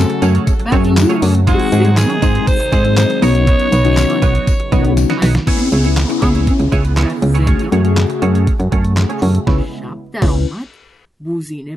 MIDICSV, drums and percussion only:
0, 0, Header, 1, 2, 480
1, 0, Start_track
1, 0, Key_signature, 4, "minor"
1, 0, Tempo, 500000
1, 1413, Time_signature, 4, 2, 24, 8
1, 10612, End_track
2, 0, Start_track
2, 0, Title_t, "Drums"
2, 93, Note_on_c, 9, 42, 56
2, 189, Note_off_c, 9, 42, 0
2, 211, Note_on_c, 9, 54, 53
2, 212, Note_on_c, 9, 42, 82
2, 307, Note_off_c, 9, 54, 0
2, 308, Note_off_c, 9, 42, 0
2, 335, Note_on_c, 9, 42, 61
2, 431, Note_off_c, 9, 42, 0
2, 452, Note_on_c, 9, 54, 52
2, 454, Note_on_c, 9, 36, 104
2, 454, Note_on_c, 9, 42, 82
2, 548, Note_off_c, 9, 54, 0
2, 550, Note_off_c, 9, 36, 0
2, 550, Note_off_c, 9, 42, 0
2, 572, Note_on_c, 9, 42, 45
2, 668, Note_off_c, 9, 42, 0
2, 693, Note_on_c, 9, 36, 95
2, 693, Note_on_c, 9, 42, 71
2, 693, Note_on_c, 9, 54, 29
2, 789, Note_off_c, 9, 36, 0
2, 789, Note_off_c, 9, 42, 0
2, 789, Note_off_c, 9, 54, 0
2, 811, Note_on_c, 9, 42, 55
2, 907, Note_off_c, 9, 42, 0
2, 931, Note_on_c, 9, 38, 93
2, 932, Note_on_c, 9, 54, 95
2, 933, Note_on_c, 9, 39, 116
2, 933, Note_on_c, 9, 42, 99
2, 1027, Note_off_c, 9, 38, 0
2, 1028, Note_off_c, 9, 54, 0
2, 1029, Note_off_c, 9, 39, 0
2, 1029, Note_off_c, 9, 42, 0
2, 1053, Note_on_c, 9, 42, 55
2, 1149, Note_off_c, 9, 42, 0
2, 1173, Note_on_c, 9, 54, 56
2, 1174, Note_on_c, 9, 46, 85
2, 1269, Note_off_c, 9, 54, 0
2, 1270, Note_off_c, 9, 46, 0
2, 1295, Note_on_c, 9, 42, 60
2, 1391, Note_off_c, 9, 42, 0
2, 1412, Note_on_c, 9, 54, 37
2, 1414, Note_on_c, 9, 36, 112
2, 1415, Note_on_c, 9, 42, 98
2, 1508, Note_off_c, 9, 54, 0
2, 1510, Note_off_c, 9, 36, 0
2, 1511, Note_off_c, 9, 42, 0
2, 1532, Note_on_c, 9, 42, 58
2, 1628, Note_off_c, 9, 42, 0
2, 1651, Note_on_c, 9, 54, 48
2, 1654, Note_on_c, 9, 42, 84
2, 1747, Note_off_c, 9, 54, 0
2, 1750, Note_off_c, 9, 42, 0
2, 1774, Note_on_c, 9, 42, 53
2, 1870, Note_off_c, 9, 42, 0
2, 1891, Note_on_c, 9, 54, 90
2, 1893, Note_on_c, 9, 38, 98
2, 1895, Note_on_c, 9, 39, 123
2, 1896, Note_on_c, 9, 42, 97
2, 1987, Note_off_c, 9, 54, 0
2, 1989, Note_off_c, 9, 38, 0
2, 1991, Note_off_c, 9, 39, 0
2, 1992, Note_off_c, 9, 42, 0
2, 2015, Note_on_c, 9, 42, 57
2, 2111, Note_off_c, 9, 42, 0
2, 2134, Note_on_c, 9, 54, 52
2, 2135, Note_on_c, 9, 42, 82
2, 2136, Note_on_c, 9, 36, 105
2, 2230, Note_off_c, 9, 54, 0
2, 2231, Note_off_c, 9, 42, 0
2, 2232, Note_off_c, 9, 36, 0
2, 2257, Note_on_c, 9, 42, 56
2, 2353, Note_off_c, 9, 42, 0
2, 2374, Note_on_c, 9, 54, 52
2, 2375, Note_on_c, 9, 36, 105
2, 2375, Note_on_c, 9, 42, 81
2, 2470, Note_off_c, 9, 54, 0
2, 2471, Note_off_c, 9, 36, 0
2, 2471, Note_off_c, 9, 42, 0
2, 2494, Note_on_c, 9, 42, 48
2, 2590, Note_off_c, 9, 42, 0
2, 2615, Note_on_c, 9, 36, 92
2, 2615, Note_on_c, 9, 54, 30
2, 2616, Note_on_c, 9, 42, 72
2, 2711, Note_off_c, 9, 36, 0
2, 2711, Note_off_c, 9, 54, 0
2, 2712, Note_off_c, 9, 42, 0
2, 2733, Note_on_c, 9, 42, 53
2, 2829, Note_off_c, 9, 42, 0
2, 2853, Note_on_c, 9, 38, 94
2, 2854, Note_on_c, 9, 42, 98
2, 2854, Note_on_c, 9, 54, 89
2, 2855, Note_on_c, 9, 39, 113
2, 2949, Note_off_c, 9, 38, 0
2, 2950, Note_off_c, 9, 42, 0
2, 2950, Note_off_c, 9, 54, 0
2, 2951, Note_off_c, 9, 39, 0
2, 2975, Note_on_c, 9, 42, 54
2, 3071, Note_off_c, 9, 42, 0
2, 3094, Note_on_c, 9, 54, 57
2, 3095, Note_on_c, 9, 46, 82
2, 3190, Note_off_c, 9, 54, 0
2, 3191, Note_off_c, 9, 46, 0
2, 3216, Note_on_c, 9, 42, 61
2, 3312, Note_off_c, 9, 42, 0
2, 3334, Note_on_c, 9, 36, 113
2, 3334, Note_on_c, 9, 42, 97
2, 3430, Note_off_c, 9, 36, 0
2, 3430, Note_off_c, 9, 42, 0
2, 3452, Note_on_c, 9, 42, 57
2, 3548, Note_off_c, 9, 42, 0
2, 3572, Note_on_c, 9, 54, 51
2, 3575, Note_on_c, 9, 42, 89
2, 3668, Note_off_c, 9, 54, 0
2, 3671, Note_off_c, 9, 42, 0
2, 3694, Note_on_c, 9, 42, 51
2, 3790, Note_off_c, 9, 42, 0
2, 3812, Note_on_c, 9, 54, 90
2, 3813, Note_on_c, 9, 38, 93
2, 3814, Note_on_c, 9, 39, 116
2, 3816, Note_on_c, 9, 42, 99
2, 3908, Note_off_c, 9, 54, 0
2, 3909, Note_off_c, 9, 38, 0
2, 3910, Note_off_c, 9, 39, 0
2, 3912, Note_off_c, 9, 42, 0
2, 3934, Note_on_c, 9, 42, 57
2, 4030, Note_off_c, 9, 42, 0
2, 4054, Note_on_c, 9, 42, 82
2, 4055, Note_on_c, 9, 36, 108
2, 4055, Note_on_c, 9, 54, 53
2, 4150, Note_off_c, 9, 42, 0
2, 4151, Note_off_c, 9, 36, 0
2, 4151, Note_off_c, 9, 54, 0
2, 4176, Note_on_c, 9, 42, 59
2, 4272, Note_off_c, 9, 42, 0
2, 4295, Note_on_c, 9, 36, 104
2, 4296, Note_on_c, 9, 42, 78
2, 4296, Note_on_c, 9, 54, 52
2, 4391, Note_off_c, 9, 36, 0
2, 4392, Note_off_c, 9, 42, 0
2, 4392, Note_off_c, 9, 54, 0
2, 4413, Note_on_c, 9, 42, 46
2, 4509, Note_off_c, 9, 42, 0
2, 4534, Note_on_c, 9, 36, 95
2, 4534, Note_on_c, 9, 42, 69
2, 4535, Note_on_c, 9, 54, 30
2, 4630, Note_off_c, 9, 36, 0
2, 4630, Note_off_c, 9, 42, 0
2, 4631, Note_off_c, 9, 54, 0
2, 4652, Note_on_c, 9, 42, 54
2, 4748, Note_off_c, 9, 42, 0
2, 4771, Note_on_c, 9, 42, 99
2, 4772, Note_on_c, 9, 38, 66
2, 4774, Note_on_c, 9, 54, 91
2, 4867, Note_off_c, 9, 42, 0
2, 4868, Note_off_c, 9, 38, 0
2, 4870, Note_off_c, 9, 54, 0
2, 4894, Note_on_c, 9, 38, 72
2, 4894, Note_on_c, 9, 42, 54
2, 4990, Note_off_c, 9, 38, 0
2, 4990, Note_off_c, 9, 42, 0
2, 5013, Note_on_c, 9, 38, 103
2, 5014, Note_on_c, 9, 46, 84
2, 5015, Note_on_c, 9, 54, 56
2, 5109, Note_off_c, 9, 38, 0
2, 5110, Note_off_c, 9, 46, 0
2, 5111, Note_off_c, 9, 54, 0
2, 5135, Note_on_c, 9, 38, 107
2, 5136, Note_on_c, 9, 42, 63
2, 5231, Note_off_c, 9, 38, 0
2, 5232, Note_off_c, 9, 42, 0
2, 5253, Note_on_c, 9, 36, 104
2, 5253, Note_on_c, 9, 42, 92
2, 5253, Note_on_c, 9, 49, 95
2, 5349, Note_off_c, 9, 36, 0
2, 5349, Note_off_c, 9, 42, 0
2, 5349, Note_off_c, 9, 49, 0
2, 5370, Note_on_c, 9, 42, 58
2, 5466, Note_off_c, 9, 42, 0
2, 5494, Note_on_c, 9, 42, 80
2, 5590, Note_off_c, 9, 42, 0
2, 5612, Note_on_c, 9, 42, 50
2, 5708, Note_off_c, 9, 42, 0
2, 5731, Note_on_c, 9, 38, 92
2, 5733, Note_on_c, 9, 39, 111
2, 5734, Note_on_c, 9, 42, 93
2, 5827, Note_off_c, 9, 38, 0
2, 5829, Note_off_c, 9, 39, 0
2, 5830, Note_off_c, 9, 42, 0
2, 5853, Note_on_c, 9, 42, 52
2, 5949, Note_off_c, 9, 42, 0
2, 5972, Note_on_c, 9, 42, 76
2, 5974, Note_on_c, 9, 36, 94
2, 6068, Note_off_c, 9, 42, 0
2, 6070, Note_off_c, 9, 36, 0
2, 6096, Note_on_c, 9, 42, 56
2, 6192, Note_off_c, 9, 42, 0
2, 6214, Note_on_c, 9, 36, 97
2, 6214, Note_on_c, 9, 42, 76
2, 6310, Note_off_c, 9, 36, 0
2, 6310, Note_off_c, 9, 42, 0
2, 6333, Note_on_c, 9, 42, 43
2, 6429, Note_off_c, 9, 42, 0
2, 6454, Note_on_c, 9, 36, 86
2, 6455, Note_on_c, 9, 42, 66
2, 6550, Note_off_c, 9, 36, 0
2, 6551, Note_off_c, 9, 42, 0
2, 6573, Note_on_c, 9, 42, 50
2, 6669, Note_off_c, 9, 42, 0
2, 6692, Note_on_c, 9, 38, 87
2, 6693, Note_on_c, 9, 42, 93
2, 6694, Note_on_c, 9, 39, 113
2, 6788, Note_off_c, 9, 38, 0
2, 6789, Note_off_c, 9, 42, 0
2, 6790, Note_off_c, 9, 39, 0
2, 6814, Note_on_c, 9, 42, 48
2, 6910, Note_off_c, 9, 42, 0
2, 6934, Note_on_c, 9, 42, 77
2, 7030, Note_off_c, 9, 42, 0
2, 7056, Note_on_c, 9, 42, 58
2, 7152, Note_off_c, 9, 42, 0
2, 7173, Note_on_c, 9, 36, 102
2, 7174, Note_on_c, 9, 42, 86
2, 7269, Note_off_c, 9, 36, 0
2, 7270, Note_off_c, 9, 42, 0
2, 7290, Note_on_c, 9, 42, 59
2, 7386, Note_off_c, 9, 42, 0
2, 7414, Note_on_c, 9, 42, 82
2, 7510, Note_off_c, 9, 42, 0
2, 7533, Note_on_c, 9, 42, 51
2, 7629, Note_off_c, 9, 42, 0
2, 7651, Note_on_c, 9, 38, 87
2, 7653, Note_on_c, 9, 39, 111
2, 7654, Note_on_c, 9, 42, 95
2, 7747, Note_off_c, 9, 38, 0
2, 7749, Note_off_c, 9, 39, 0
2, 7750, Note_off_c, 9, 42, 0
2, 7774, Note_on_c, 9, 42, 53
2, 7870, Note_off_c, 9, 42, 0
2, 7892, Note_on_c, 9, 42, 79
2, 7988, Note_off_c, 9, 42, 0
2, 8017, Note_on_c, 9, 42, 54
2, 8113, Note_off_c, 9, 42, 0
2, 8134, Note_on_c, 9, 36, 99
2, 8134, Note_on_c, 9, 42, 74
2, 8230, Note_off_c, 9, 36, 0
2, 8230, Note_off_c, 9, 42, 0
2, 8253, Note_on_c, 9, 42, 44
2, 8349, Note_off_c, 9, 42, 0
2, 8373, Note_on_c, 9, 36, 91
2, 8373, Note_on_c, 9, 42, 68
2, 8469, Note_off_c, 9, 36, 0
2, 8469, Note_off_c, 9, 42, 0
2, 8491, Note_on_c, 9, 42, 51
2, 8587, Note_off_c, 9, 42, 0
2, 8610, Note_on_c, 9, 38, 91
2, 8611, Note_on_c, 9, 42, 98
2, 8612, Note_on_c, 9, 39, 108
2, 8706, Note_off_c, 9, 38, 0
2, 8707, Note_off_c, 9, 42, 0
2, 8708, Note_off_c, 9, 39, 0
2, 8734, Note_on_c, 9, 42, 51
2, 8830, Note_off_c, 9, 42, 0
2, 8853, Note_on_c, 9, 46, 81
2, 8949, Note_off_c, 9, 46, 0
2, 8974, Note_on_c, 9, 42, 60
2, 9070, Note_off_c, 9, 42, 0
2, 9092, Note_on_c, 9, 36, 105
2, 9092, Note_on_c, 9, 38, 87
2, 9188, Note_off_c, 9, 36, 0
2, 9188, Note_off_c, 9, 38, 0
2, 9811, Note_on_c, 9, 49, 89
2, 9812, Note_on_c, 9, 36, 113
2, 9907, Note_off_c, 9, 49, 0
2, 9908, Note_off_c, 9, 36, 0
2, 10612, End_track
0, 0, End_of_file